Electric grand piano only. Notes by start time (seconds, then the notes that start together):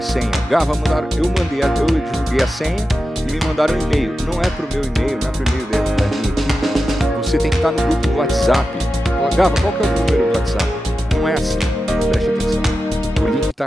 Already playing: A#2 C#4 F4 A#4 F5
0.86 A#2 C#4 F4 A#4 F5
1.62 A#2 C#4 F4 A#4 F5
2.91 D#3 A#3 D#4 G4 D#5
3.68 D#3 A#3 D#4 G4 D#5
4.96 G#2 C4 D#4 G#4 D#5
5.73 G#2 C4 D#4 G#4 D#5
6.62 G#2 C4 D#4 G#4 D#5
7.01 A#2 C#4 F4 A#4 F5
7.78 A#2 C#4 F4 A#4 F5
9.06 A#2 C#4 F4 A#4 F5
9.83 A#2 C#4 F4 A#4 F5
11.11 D#3 A#3 D#4 G4 D#5
11.88 D#3 A#3 D#4 G4 D#5
13.16 G#2 C4 D#4 G#4 D#5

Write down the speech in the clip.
senha. Gava, mandaram, eu mandei, eu divulguei a senha e me mandaram um e-mail. Não é para o meu e-mail, não é para o e-mail de, da minha equipe. Você tem que estar no grupo do WhatsApp. Fala, Gava, qual que é o número do WhatsApp? Não é assim. Preste atenção. O link está